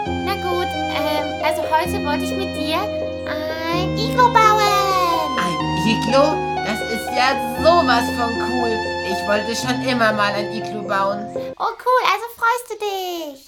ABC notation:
X:1
M:4/4
L:1/16
Q:1/4=63
K:Cphr
V:1 name="Violin"
g6 f e6- e z2 | [K:Fphr] c6 c'2 b2 a2 g2 a2 | =a12 z4 |]
V:2 name="Grand piano"
F,, C c E e c e c F,, C c E e c e c | [K:Fphr] E,, C c G g c g c E,, C c G g c g c | F,, C c F f c f c C, C c F f c f c |]